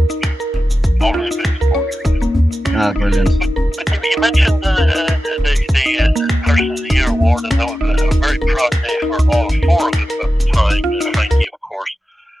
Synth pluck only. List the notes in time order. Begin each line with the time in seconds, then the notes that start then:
0.10 D#4
0.40 A#4
1.01 D#4
1.14 F4
1.31 D#4
1.61 A#4
1.74 C#5
2.05 D#4
2.22 A#3
2.65 C#4
2.96 D#4
3.12 A#4
3.26 D#4
3.56 A#4
4.03 A#4
4.17 D#4
4.34 D#4
4.47 D#4
4.78 A#4
4.95 D#4
5.25 A#4
5.86 D#4
5.99 D#5
6.15 A#3
6.46 A#3
6.59 F#4
6.90 D#4
7.07 A#3
7.51 C#4
7.81 D#4
7.98 A#4
8.11 D#4
8.42 A#4
8.89 A#4
9.02 D#4
9.19 D#4
9.32 D#4
9.63 A#4
9.80 D#4
10.10 A#4
10.70 D#4
10.84 F4
11.00 D#4
11.31 A#4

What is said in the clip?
To uh, always great supporters. Ah, brilliant. But, but you mentioned uh, uh, the the uh, Person of the Year award, and that was a, a, very proud day for all four of us at the time. Uh, Frankie, of course,